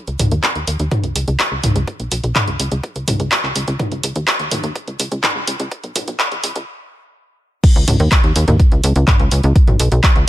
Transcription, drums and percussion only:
0.07 closed hi-hat
0.19 mid tom, open hi-hat
0.31 closed hi-hat
0.43 kick, clap, closed hi-hat
0.55 closed hi-hat
0.67 open hi-hat
0.80 closed hi-hat
0.91 kick, closed hi-hat, mid tom
1.04 closed hi-hat
1.16 open hi-hat
1.28 closed hi-hat
1.39 kick, clap, closed hi-hat
1.64 mid tom, open hi-hat
1.76 closed hi-hat
1.87 kick, closed hi-hat
2.00 closed hi-hat
2.12 open hi-hat
2.24 closed hi-hat
2.35 kick, clap, closed hi-hat, mid tom
2.48 closed hi-hat
2.60 open hi-hat
2.72 closed hi-hat
2.83 kick, closed hi-hat
2.96 closed hi-hat
3.08 mid tom, open hi-hat
3.20 closed hi-hat
3.31 kick, clap, closed hi-hat
3.44 clap
3.56 open hi-hat
3.68 closed hi-hat
3.79 kick, closed hi-hat, mid tom
3.92 closed hi-hat
4.03 open hi-hat
4.16 closed hi-hat
4.27 kick, clap, closed hi-hat
4.39 closed hi-hat
4.51 mid tom, open hi-hat
4.64 closed hi-hat
4.75 kick, closed hi-hat
4.88 closed hi-hat
5.00 open hi-hat
5.12 closed hi-hat
5.23 kick, clap, closed hi-hat, mid tom
5.47 open hi-hat
5.60 closed hi-hat
5.71 kick, closed hi-hat
5.84 closed hi-hat
5.96 mid tom, open hi-hat
6.08 closed hi-hat
6.20 kick, clap, closed hi-hat
6.32 closed hi-hat
6.44 open hi-hat
6.56 closed hi-hat
7.64 kick, closed hi-hat, crash
7.76 closed hi-hat
7.88 mid tom, open hi-hat
8.00 closed hi-hat
8.12 kick, clap, closed hi-hat
8.24 closed hi-hat
8.36 open hi-hat
8.48 closed hi-hat, mid tom
8.60 kick, closed hi-hat
8.72 closed hi-hat
8.84 open hi-hat
8.96 closed hi-hat
9.08 kick, clap, closed hi-hat, mid tom
9.20 closed hi-hat
9.31 open hi-hat
9.44 closed hi-hat
9.56 kick, closed hi-hat
9.68 closed hi-hat, mid tom
9.80 open hi-hat
9.92 closed hi-hat
10.04 kick, clap, closed hi-hat
10.16 closed hi-hat

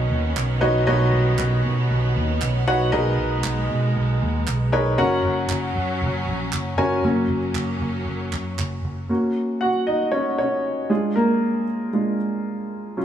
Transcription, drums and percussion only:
0.37 clap
1.39 clap
2.42 clap
3.44 clap
4.47 clap
5.49 clap
6.53 clap
7.55 clap
8.33 clap
8.59 clap

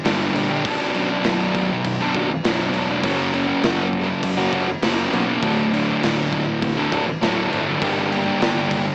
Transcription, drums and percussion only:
0.05 snare, crash
0.36 crash
0.65 kick, crash
0.95 crash
1.24 snare, crash
1.55 kick, crash
1.84 kick, crash
2.14 kick, crash
2.44 snare, crash
2.73 crash
3.03 kick, crash
3.34 crash
3.63 snare, crash
3.93 kick, crash
4.23 kick, crash
4.53 kick, crash
4.83 snare, crash
5.13 crash
5.42 kick, crash
5.73 crash
6.03 snare, crash
6.32 kick, crash
6.62 kick, crash
6.92 kick, crash
7.22 snare, crash
7.53 crash
7.82 kick, crash
8.12 crash
8.42 snare, crash
8.71 kick, crash

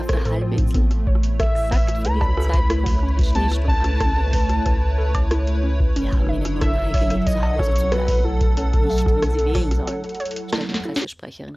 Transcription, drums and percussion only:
0.09 kick, cross-stick, closed hi-hat
0.13 cross-stick
0.17 cross-stick
0.21 cross-stick
0.25 closed hi-hat
0.58 kick, closed hi-hat
0.74 kick, closed hi-hat
0.91 cross-stick, closed hi-hat
1.07 kick
1.15 cross-stick
1.23 closed hi-hat
1.40 kick, cross-stick, closed hi-hat
1.72 kick, cross-stick, open hi-hat
1.89 cross-stick, closed hi-hat
2.05 closed hi-hat
2.21 kick, cowbell
2.37 cross-stick
2.40 cross-stick
2.42 cross-stick
2.44 cross-stick
2.47 cross-stick
2.49 cross-stick
2.51 kick, cross-stick, closed hi-hat
2.70 cross-stick, closed hi-hat
2.86 kick, open hi-hat
3.19 kick, closed hi-hat
3.21 closed hi-hat
3.23 closed hi-hat
3.26 closed hi-hat
3.28 closed hi-hat
3.31 closed hi-hat
3.33 closed hi-hat
3.35 closed hi-hat
3.52 cross-stick, closed hi-hat
3.68 kick
3.84 cross-stick, closed hi-hat
4.00 kick, cross-stick, closed hi-hat
4.33 kick, open hi-hat
4.49 cross-stick, closed hi-hat
4.66 kick, cross-stick, closed hi-hat
5.15 kick, closed hi-hat, cowbell
5.31 cross-stick, closed hi-hat
5.47 closed hi-hat
5.80 kick
5.96 closed hi-hat
6.12 kick, cross-stick, closed hi-hat
6.15 cross-stick
6.17 cross-stick
6.19 cross-stick
6.22 cross-stick
6.24 cross-stick
6.26 cross-stick
6.45 cross-stick, closed hi-hat
6.61 kick, cross-stick, closed hi-hat
6.94 kick, open hi-hat
7.10 cross-stick, closed hi-hat
7.27 kick, closed hi-hat
7.43 cowbell
7.59 kick, cross-stick
7.76 closed hi-hat
7.92 cross-stick, closed hi-hat
8.08 kick, open hi-hat
8.41 kick, closed hi-hat
8.57 closed hi-hat
8.73 kick, cross-stick, closed hi-hat
8.98 closed hi-hat
9.06 kick, cross-stick
9.22 cross-stick, closed hi-hat
9.39 closed hi-hat
9.55 kick, cross-stick, open hi-hat
9.71 cross-stick, closed hi-hat
9.87 cross-stick, closed hi-hat
10.04 closed hi-hat
10.09 closed hi-hat
10.15 closed hi-hat
10.20 closed hi-hat
10.25 closed hi-hat
10.31 closed hi-hat
10.36 closed hi-hat
10.53 cross-stick, snare, closed hi-hat, cowbell
10.61 snare
10.69 snare
10.74 snare
10.77 snare
10.96 snare
11.02 closed hi-hat

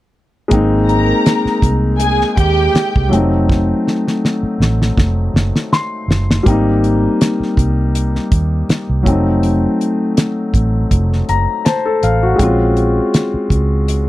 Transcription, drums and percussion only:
0.51 kick, closed hi-hat
0.89 closed hi-hat
1.26 snare, closed hi-hat
1.46 snare
1.62 kick, closed hi-hat
2.00 closed hi-hat
2.21 snare
2.37 kick, closed hi-hat
2.75 snare, closed hi-hat
2.96 kick
3.13 closed hi-hat
3.49 kick, snare
3.87 snare
4.08 snare
4.25 snare
4.62 snare
4.82 snare
4.97 kick, snare
5.36 snare
5.56 snare
5.73 snare
6.11 snare
6.31 snare
6.46 kick, closed hi-hat
6.84 closed hi-hat
7.21 snare, closed hi-hat
7.43 snare
7.57 kick, closed hi-hat
7.95 closed hi-hat
8.15 snare
8.32 kick, closed hi-hat
8.69 snare, closed hi-hat
9.06 kick, closed hi-hat
9.43 closed hi-hat
9.81 closed hi-hat
10.17 snare, closed hi-hat
10.54 kick, closed hi-hat
10.91 kick, closed hi-hat
11.13 snare
11.29 closed hi-hat
11.66 snare, closed hi-hat
12.03 closed hi-hat
12.39 kick, closed hi-hat
12.77 closed hi-hat
13.14 snare, closed hi-hat
13.50 kick, closed hi-hat
13.88 closed hi-hat

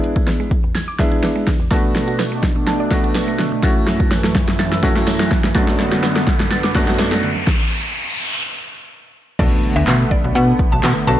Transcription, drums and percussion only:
0.04 closed hi-hat
0.16 kick
0.27 snare, closed hi-hat
0.51 kick, closed hi-hat
0.75 snare, closed hi-hat
0.99 kick, snare, closed hi-hat
1.23 snare, closed hi-hat
1.47 kick, snare, open hi-hat
1.71 kick, snare, closed hi-hat
1.95 snare, closed hi-hat
2.19 snare, closed hi-hat, tambourine
2.43 kick, snare, closed hi-hat
2.67 snare, closed hi-hat
2.91 kick, snare, closed hi-hat
3.15 snare, closed hi-hat, tambourine
3.39 snare, closed hi-hat
3.63 kick, snare, closed hi-hat
3.87 snare, closed hi-hat
4.00 kick
4.11 snare, closed hi-hat, tambourine
4.24 snare
4.35 kick, snare, closed hi-hat
4.48 snare
4.60 snare, closed hi-hat
4.72 snare
4.83 kick, snare, closed hi-hat
4.96 snare
5.07 snare, closed hi-hat, tambourine
5.20 snare
5.31 kick, snare, closed hi-hat
5.44 snare
5.55 kick, snare, closed hi-hat
5.68 snare
5.79 snare, closed hi-hat
5.92 snare
6.03 snare, closed hi-hat, tambourine
6.16 snare
6.27 kick, snare, closed hi-hat
6.40 snare
6.51 snare, closed hi-hat
6.64 snare
6.75 kick, snare, closed hi-hat
6.88 snare
6.99 snare, closed hi-hat, tambourine
7.12 snare
7.23 closed hi-hat
7.47 kick, snare
9.39 kick, closed hi-hat, crash
9.64 closed hi-hat
9.87 snare, clap, closed hi-hat, tambourine
10.11 kick, closed hi-hat
10.35 closed hi-hat
10.59 kick, closed hi-hat
10.83 snare, clap, closed hi-hat, tambourine
11.08 closed hi-hat

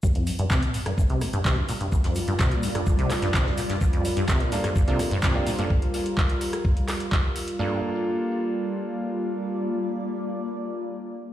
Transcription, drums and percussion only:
0.03 kick, shaker
0.15 closed hi-hat
0.27 open hi-hat, shaker
0.39 closed hi-hat
0.50 kick, snare, clap, shaker
0.62 closed hi-hat
0.74 snare, open hi-hat, shaker
0.86 cross-stick, snare, closed hi-hat
0.98 kick, shaker
1.10 closed hi-hat
1.21 cross-stick, open hi-hat, shaker
1.33 closed hi-hat
1.45 kick, snare, clap, shaker
1.69 open hi-hat, shaker
1.81 closed hi-hat
1.92 kick, shaker
2.04 snare, closed hi-hat
2.15 open hi-hat, shaker
2.28 closed hi-hat
2.39 kick, snare, clap, shaker
2.51 closed hi-hat
2.63 open hi-hat, shaker
2.75 cross-stick, closed hi-hat
2.86 kick, shaker
2.99 closed hi-hat
3.10 cross-stick, clap, open hi-hat, shaker
3.22 snare, closed hi-hat
3.33 kick, snare, clap, shaker
3.47 snare
3.58 open hi-hat, shaker
3.70 snare, closed hi-hat
3.81 kick, shaker
3.93 closed hi-hat
4.05 open hi-hat, shaker
4.17 closed hi-hat
4.28 kick, snare, clap, shaker
4.40 closed hi-hat
4.51 snare, open hi-hat, shaker
4.64 cross-stick, snare, closed hi-hat
4.76 kick, shaker
4.88 closed hi-hat
4.99 cross-stick, open hi-hat, shaker
5.11 closed hi-hat
5.22 kick, snare, clap, shaker
5.47 open hi-hat, shaker
5.59 closed hi-hat
5.70 kick
5.82 closed hi-hat
5.94 open hi-hat
6.06 closed hi-hat
6.17 kick, clap
6.30 closed hi-hat
6.41 open hi-hat
6.53 cross-stick, closed hi-hat
6.65 kick
6.77 closed hi-hat
6.88 cross-stick, clap, open hi-hat
7.00 closed hi-hat
7.12 kick, clap
7.36 open hi-hat
7.48 closed hi-hat

